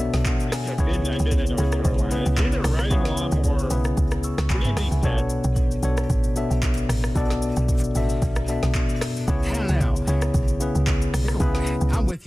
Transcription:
Already playing: C#5
0.00 B2 B3 D4 A4 E5
0.14 B1, snare, shaker
0.25 F#5, kick, clap, shaker
0.40 shaker
0.52 G#5, cross-stick, snare, open hi-hat, shaker
0.67 shaker
0.78 C#2 C#3 B3 E4 G#4 C#5, kick, shaker
0.93 shaker
1.05 shaker
1.19 C#2, shaker
1.31 kick, shaker
1.46 shaker
1.57 C#2 C#3 B3 E4 G#4 C#5, shaker
1.72 cross-stick, shaker
1.85 B1, kick, shaker
1.98 shaker
2.10 C#3 B3 E4 G#4 B4, shaker
2.26 C#2, shaker
2.37 kick, clap, shaker
2.52 shaker
2.64 B1, cross-stick, open hi-hat, shaker
2.79 cross-stick, shaker
2.90 C#2 C#3 B3 E4 G#4 C#5, kick, shaker
3.05 snare, shaker
3.17 shaker
3.32 C#2, shaker
3.44 kick, shaker
3.59 shaker
3.70 B1 C#3 B3 E4 G#4 B4, shaker
3.84 cross-stick, shaker
3.97 C#2, kick, shaker
4.11 cross-stick, shaker
4.23 C#6 E6, shaker
4.38 C#2 C#6, cross-stick, snare, shaker
4.50 B1 G#5 B5, kick, clap, shaker
4.65 E5 G#5, mid tom, shaker
4.77 C#2 F#5, cross-stick, snare, open hi-hat, shaker
4.91 C#2 E5 G#5, shaker
5.03 B1 B2 B3 D4 A4 C#5, kick, shaker
5.18 shaker
5.30 shaker
5.44 B1, shaker
5.56 kick, shaker
5.71 shaker
5.82 B1 B2 B3 D4 A4 C#5, shaker
5.97 cross-stick, shaker
6.10 A1, kick, shaker
6.24 shaker
6.35 B2 B3 D4 A4 E5, shaker
6.50 B1, shaker
6.62 kick, clap, shaker
6.77 shaker
6.89 A1, cross-stick, open hi-hat, shaker
7.04 cross-stick, shaker
7.15 B1 B2 B3 D4 A4 D5, kick, shaker
7.30 snare, shaker
7.42 shaker
7.56 B1, shaker
7.69 kick, shaker
7.84 shaker
7.95 A1 B2 B3 D4 A4 E5, shaker
8.09 shaker
8.22 B1, kick, shaker
8.36 cross-stick, shaker
8.48 B2 B3 D4 A4 E5, shaker
8.63 B1, snare, shaker
8.74 kick, clap, shaker
8.89 shaker
9.01 cross-stick, snare, open hi-hat, shaker
9.16 shaker
9.27 C#2 C#3 B3 E4 G#4 C#5, kick, shaker
9.43 shaker
9.54 shaker
9.68 C#2, shaker
9.81 kick, shaker
9.96 shaker
10.07 C#2 C#3 B3 E4 G#4 C#5, shaker
10.22 cross-stick, shaker
10.34 B1, kick, shaker
10.48 shaker
10.60 C#3 B3 E4 G#4 B4, shaker
10.75 C#2, shaker
10.87 kick, clap, shaker
11.02 shaker
11.14 B1, cross-stick, open hi-hat, shaker
11.28 cross-stick, shaker
11.39 C#2 C#3 B3 E4 G#4 B4, kick, shaker
11.55 snare, shaker
11.67 shaker
11.81 C#2, shaker
11.93 kick, shaker
12.08 shaker

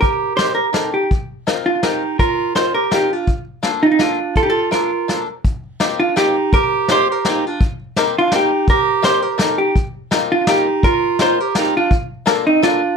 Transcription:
0.01 G4 A#4, kick, closed hi-hat
0.35 C4 D#4 G4 A#4 C5, snare, closed hi-hat
0.55 G4 A#4
0.72 C4 D#4 G4 A4 A#4, snare, closed hi-hat
0.93 D#4 G4
1.11 kick, closed hi-hat
1.47 C4 D#4 F4 A#4, snare, closed hi-hat
1.66 D4 F4
1.82 C4 D#4 F4 G4 A#4, snare, closed hi-hat
2.19 F4 A#4, kick, closed hi-hat
2.55 C4 D#4 F4 A#4 C5, snare, closed hi-hat
2.74 G4 A#4
2.91 C4 D#4 F4 G4 A#4, snare, closed hi-hat
3.11 D4 F4
3.27 kick, closed hi-hat
3.63 A#3 D4 F4 A4, snare, closed hi-hat
3.83 C4 D4 D#4 F4
3.91 C4 D#4
3.99 A#3 D4 F4 A4, snare, closed hi-hat
4.36 F4 A4, kick, closed hi-hat
4.43 D#4 G4
4.50 F4 A4
4.71 A#3 D4 F4 A4 A#4, snare, closed hi-hat
5.08 A#3 D4 F4 A4, snare, closed hi-hat
5.45 kick, closed hi-hat
5.80 A#3 C4 D#4 F4 G4, snare, closed hi-hat
5.99 D4 F4
6.16 A#3 C4 D#4 F4 G4, snare, closed hi-hat
6.53 G4 A#4, kick, closed hi-hat
6.88 A#3 C4 D#4 F4 G4 C5, snare, closed hi-hat
7.10 G4 A#4
7.25 A#3 C4 D#4 F4 G4, snare, closed hi-hat
7.29 D#4
7.47 D4 F4
7.60 kick, closed hi-hat
7.96 A#3 C4 D#4 G4 A#4, snare, closed hi-hat
8.18 D4 F4
8.32 A#3 C4 D#4 G4 A#4, snare, closed hi-hat
8.36 D#4 G4
8.67 G4 A#4, kick, closed hi-hat
9.02 A#3 C4 D#4 G4 A#4 C5, snare, closed hi-hat
9.22 G4 A#4
9.38 A#3 C4 D#4 G4 A4 A#4, snare, closed hi-hat
9.58 D#4 G4
9.76 kick, closed hi-hat
10.11 A#3 C4 D#4 F4 A#4, snare, closed hi-hat
10.31 D4 F4
10.47 A#3 C4 D#4 F4 G4 A#4, snare, closed hi-hat
10.83 F4 A#4, kick, closed hi-hat
11.19 A#3 C4 D#4 F4 A#4 C5, snare, closed hi-hat
11.40 G4 A#4
11.55 A#3 C4 D#4 F4 G4 A#4, snare, closed hi-hat
11.77 D4 F4
11.91 kick, closed hi-hat
12.26 A#3 D4 F4 A4 A#4, snare, closed hi-hat
12.46 C4 D#4
12.63 A#3 D4 F4 A4 A#4, snare, closed hi-hat

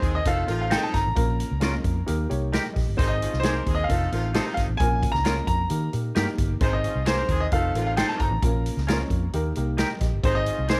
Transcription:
Already playing: C4 D#4 G#4 C5 D#5
0.00 D#2 D#3 G#3 C4 G#4, kick, closed hi-hat
0.15 D#5
0.24 F1 F3 A3 C4 D#4 F4 A4 F5, kick, closed hi-hat
0.47 A1 C3 F3 A3 C4 D#4 F4 A4, closed hi-hat
0.61 F5
0.70 C3 D#3 A3 C4 D#4 F4 G#4 A4 C5 G5, snare, closed hi-hat
0.76 A4
0.83 A5
0.94 G1 A#5, kick, snare, closed hi-hat
1.07 A1
1.15 A#1 A#3 C#4 F4 A#4, kick, closed hi-hat
1.40 closed hi-hat
1.51 C#2
1.60 A#3 C#4 F4 A#4, snare, closed hi-hat
1.84 F2, kick, closed hi-hat
2.06 D#2 A#3 D#4 G4 A#4, closed hi-hat
2.29 C2 A#3 D#4 G4 C#5, closed hi-hat
2.52 D#4 G4 A#4 G5, snare, closed hi-hat
2.74 A#1 G4 D#5, kick, snare, open hi-hat
2.88 G1
2.97 G#1 C3 D#3 G#3 C4 D#4 G#4 C5, kick, closed hi-hat
3.08 D#5
3.21 F3 C#4 F4, closed hi-hat
3.33 C2, snare
3.40 A#3 C4 D#4 G4 G#4 A#4 C5, closed hi-hat
3.44 G#4 C5, snare
3.66 D#2 D#3 G#3 C4 G#4, kick, closed hi-hat
3.75 D#5
3.84 F5
3.89 F1 F3 A3 C4 D#4 F4 A4, kick, closed hi-hat
4.11 A1 C3 F3 A3 C4 D#4 F4 A4, closed hi-hat
4.34 C3 D#3 A3 C4 D#4 F4 G4 A4 C5, snare, closed hi-hat
4.54 G1 F5, kick, closed hi-hat
4.59 snare
4.68 A1
4.77 A#1 A#3 C4 F4 A#4 G#5, kick, closed hi-hat
4.86 C#4
5.03 kick, closed hi-hat
5.12 C#2 A#5, snare
5.24 A#3 C#4 F4 A#4, snare, closed hi-hat
5.47 F2 A#5, kick, closed hi-hat
5.69 D#3 A#3 D#4 G4 A#4, closed hi-hat
5.93 A#2 A#3 D#4 G4 A#4, closed hi-hat
6.15 G2 A#3 D#4 F#4 G4 A#4, snare, closed hi-hat
6.22 G4
6.38 G1, kick, closed hi-hat
6.60 G#1 C3 D#3 G#3 C4 D#4 G#4 C5, kick, closed hi-hat
6.73 D#5
6.83 F3 C#4 F4, closed hi-hat
6.95 C2
7.04 A#3 C4 D#4 G4 G#4 A#4 C5, snare, closed hi-hat
7.08 D#4 G#4 B4
7.14 C5
7.29 D#2 D#3 G#3 C4 G#4, kick, closed hi-hat
7.40 D#5
7.52 F1 F3 A3 C4 D#4 F4 A4 F5, kick, closed hi-hat
7.75 A1 C3 F3 A3 C4 D#4 F4 A4, closed hi-hat
7.87 F5
7.97 C3 D#3 A3 C4 D#4 F4 A4 C5 G5, snare, closed hi-hat
8.09 A5
8.20 G1 A#5, kick, closed hi-hat
8.31 A1
8.42 A#1 A#3 C#4 F4 A#4, kick, closed hi-hat
8.66 closed hi-hat
8.77 C#2, snare
8.87 A#3 C#4 F4 A#4 C5, snare, closed hi-hat
8.94 C#5
9.10 F2, kick, closed hi-hat
9.33 D#2 A#3 D#4 G4 A#4, closed hi-hat
9.55 C2 A#3 D#4 G4 A#4, closed hi-hat
9.77 D#4 G4 A#4 G5, snare, closed hi-hat
10.01 A#1 G4 D#5, kick, snare, closed hi-hat
10.13 G1
10.23 G#1 C3 D#3 G#3 C4 D#4 G#4 C5, kick, closed hi-hat
10.35 D#5
10.46 F3 C#4 F4, closed hi-hat
10.59 C2
10.68 A#3 C4 D#4 G4 G#4 A#4 C5, snare, closed hi-hat

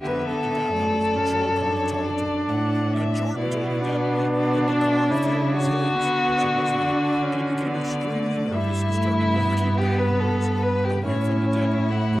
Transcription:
Already playing: D3 B3 E5
0.07 B4
0.28 A4
0.72 F#2 A3 D5
1.16 C#4
1.60 D4 C#5
2.05 D5
2.49 A2 F#5
2.93 E5
3.37 B2 B3 E4 D5
3.82 D4
4.25 D5
4.69 D4
5.10 C#3 E4 C#5
5.53 F#4
5.95 D3 B3 B4
6.38 D5
6.81 D4
7.23 C#4
7.66 B3 D5
8.08 A3
8.51 G2 G3 E4 E5
8.93 A3
9.34 B3 B4
9.78 G4
9.99 B4
10.20 A4
10.62 B4
10.84 G4
11.05 A2 C#4 E4 C#5
11.48 C#5
11.89 A3 F#5

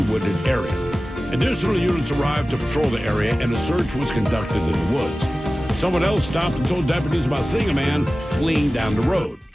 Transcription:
Already playing: C4 D4 F4 A4
0.00 F2
0.10 closed hi-hat
0.21 F2 A3 F4 A4, open hi-hat
0.34 F3, closed hi-hat, high conga
0.45 F1 A3 A4 C5, kick, closed hi-hat
0.58 closed hi-hat
0.68 F1 F3 F4 A4, kick, open hi-hat
0.81 C3, closed hi-hat
0.92 F1 A2 F4 A4, kick, snare, closed hi-hat
1.05 closed hi-hat
1.16 F1 A3 D4 F4, open hi-hat
1.29 F3, closed hi-hat
1.40 A#1 A#3 D4 F4 A#4 D5 F5, kick, closed hi-hat
1.53 closed hi-hat, high conga
1.64 A#1 F3 D4 F4, open hi-hat
1.76 A#1 D3, closed hi-hat
1.88 A#2, kick, snare, closed hi-hat
2.01 closed hi-hat
2.12 A#1 A#3, open hi-hat
2.24 F3, closed hi-hat, high conga
2.36 A#2 A#3, kick, closed hi-hat
2.48 snare, closed hi-hat, high conga
2.60 A#1 F3, open hi-hat
2.72 D3, closed hi-hat
2.84 A#1 A#2, kick, snare, closed hi-hat
2.96 closed hi-hat
3.07 A#1 A#3, open hi-hat, high conga
3.19 F3, closed hi-hat
3.30 D#2 A#3 D#4 F4 G4, kick, closed hi-hat
3.43 closed hi-hat, high conga
3.54 D#2 G3 D#4 G4, open hi-hat
3.67 D#2 D#3, closed hi-hat
3.79 D#1 A#2, kick, snare, closed hi-hat
3.91 closed hi-hat
4.02 D#1 A#3 G4 A#4, open hi-hat
4.15 G3, closed hi-hat, high conga
4.25 D#2 A#3 A#4 D#5, kick, closed hi-hat
4.39 closed hi-hat
4.49 D#2 G3 G4 A#4, kick, open hi-hat
4.62 D#3, closed hi-hat
4.73 D#2 A#2 G4 A#4, kick, snare, closed hi-hat
4.86 closed hi-hat
4.96 D#2 A#3 D#4 G4, open hi-hat
5.10 G3, closed hi-hat
5.20 C2 C4 D#4 G4, kick, closed hi-hat
5.34 closed hi-hat, high conga
5.44 C2 G3 D#4 G4, open hi-hat
5.57 C2 D#3, closed hi-hat
5.69 G1 C3, kick, snare, closed hi-hat
5.81 closed hi-hat
5.93 C2 C4, open hi-hat
6.05 G3, closed hi-hat, high conga
6.17 G1 C4, kick, closed hi-hat
6.29 snare, closed hi-hat, high conga
6.41 G1 G3, open hi-hat
6.53 D#3, closed hi-hat
6.64 C2 C3, kick, snare, closed hi-hat
6.77 closed hi-hat
6.88 C2 C4, open hi-hat, high conga
7.00 G3, closed hi-hat
7.11 F1 A3 C4 F4 A4, kick, closed hi-hat
7.24 closed hi-hat, high conga
7.35 F1 F3 D#4 G4, open hi-hat
7.48 F1 C3, closed hi-hat
7.60 F2 A2, kick, snare, closed hi-hat
7.72 closed hi-hat
7.83 F2 A3 F4 A4, open hi-hat
7.96 F3, closed hi-hat, high conga
8.06 F1 A3 A4 C5, kick, closed hi-hat
8.20 closed hi-hat
8.31 F1 F3 F4 A4, kick, open hi-hat
8.43 C3, closed hi-hat
8.55 F1 A2, kick, snare, closed hi-hat
8.67 closed hi-hat
8.79 F1 A3, open hi-hat
8.91 F3, closed hi-hat
9.02 A#1 A#3 F4 A4 A#4 D5 F5, kick, closed hi-hat
9.15 closed hi-hat, high conga

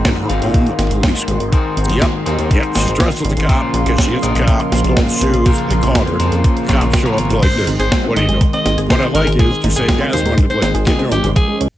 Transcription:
Already playing: G#2 D#3 G#3 C4 D#4 G#4 C5 C6
0.05 kick, snare, closed hi-hat
0.29 G#1 G#2 C4 D#4 G#4 F5, closed hi-hat
0.42 G#1, closed hi-hat
0.54 kick, closed hi-hat
0.67 closed hi-hat
0.79 G#1, snare, closed hi-hat
0.91 G#1, closed hi-hat
1.03 kick, snare, closed hi-hat
1.16 closed hi-hat
1.28 G#1, closed hi-hat
1.40 G#1, closed hi-hat
1.52 G#2 C4 D#4 G#4 C5, kick, closed hi-hat
1.77 G#1, closed hi-hat
1.89 G#1, closed hi-hat
2.02 kick, snare, closed hi-hat
2.26 D#2 G#2 C4 D#4 G#4 C5, closed hi-hat
2.39 D#2, closed hi-hat
2.51 kick, closed hi-hat
2.63 closed hi-hat
2.75 G#1 G#2 C4 D#4 G#4 C5, snare, closed hi-hat
2.88 G#1, closed hi-hat
3.00 kick, snare, closed hi-hat
3.12 closed hi-hat
3.25 G#1, closed hi-hat
3.37 G#1, closed hi-hat
3.49 A#2 C#3 F3 A#3 C#4 F4 A#4 C5, kick, closed hi-hat
3.74 A#1, closed hi-hat
3.86 A#1, closed hi-hat
3.98 kick, snare, closed hi-hat
4.22 A#1 A#2 C#4 F4 A#4 D#5, closed hi-hat
4.35 A#1, closed hi-hat
4.48 kick, closed hi-hat
4.60 closed hi-hat
4.72 A#1, snare, closed hi-hat
4.84 A#1, closed hi-hat
4.97 kick, snare, closed hi-hat
5.09 closed hi-hat
5.21 A#1, closed hi-hat
5.34 A#1, closed hi-hat
5.46 A#2 C#4 F4 A#4 C5, kick, closed hi-hat
5.58 closed hi-hat
5.71 A#1, closed hi-hat
5.83 A#1, closed hi-hat
5.95 kick, snare, closed hi-hat
6.07 closed hi-hat
6.19 F2 A#2 C#4 F4 A#4 C5, closed hi-hat
6.32 F2, closed hi-hat
6.44 kick, closed hi-hat
6.57 closed hi-hat
6.68 A#1 A#2 C#4 F4 A#4 C#5, kick, snare, closed hi-hat
6.81 A#1, closed hi-hat
6.94 kick, snare, closed hi-hat
7.05 A#2 C#4 F4 A#4 C#5, closed hi-hat
7.18 G#1, closed hi-hat
7.30 G#1, closed hi-hat
7.43 D#3 G#3 C5, kick, closed hi-hat, crash
7.55 C4
7.67 G#1 D#4, closed hi-hat
7.79 G#1 G#4 C5, closed hi-hat
7.92 G#3, kick, snare, closed hi-hat
8.04 C4
8.16 G#1 D#4 D#5, closed hi-hat
8.29 G#1 G#4, closed hi-hat
8.41 G#3, kick, closed hi-hat
8.53 C4 D#5, closed hi-hat
8.65 G#1 D#4, snare, closed hi-hat
8.78 G#1 G#4, closed hi-hat
8.90 G#3 C5, kick, snare, closed hi-hat
9.02 C4, closed hi-hat
9.15 G#1 D#4 A#4, closed hi-hat
9.27 G#1 G#4, closed hi-hat
9.39 G#3 G#4, kick, closed hi-hat
9.52 C4
9.64 G#1 D#4, closed hi-hat
9.76 G#1 G#4, closed hi-hat
9.88 G#3, kick, snare, closed hi-hat
10.01 C4
10.13 D#2 D#4 C5, closed hi-hat
10.25 D#2 G#4, closed hi-hat
10.38 G#3, kick, closed hi-hat
10.50 C4 C5, closed hi-hat
10.62 G#1 D#4, snare, closed hi-hat
10.75 G#1 G#4, closed hi-hat
10.87 G#3 G#4, kick, snare, closed hi-hat
10.99 C4, closed hi-hat
11.11 G#1 D#4 G4, closed hi-hat
11.24 G#1 G#4, closed hi-hat
11.36 F3 C#4 G#4, kick, closed hi-hat
11.48 G#3
11.61 C#2 C#4, closed hi-hat

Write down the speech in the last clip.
in her own police car. Yep. Yep, she's dressed as a cop because she is a cop, stole the shoes, they caught her. The cops show up, they're like, dude, what are you doing? What I like is to save gas money, like, get in your own car.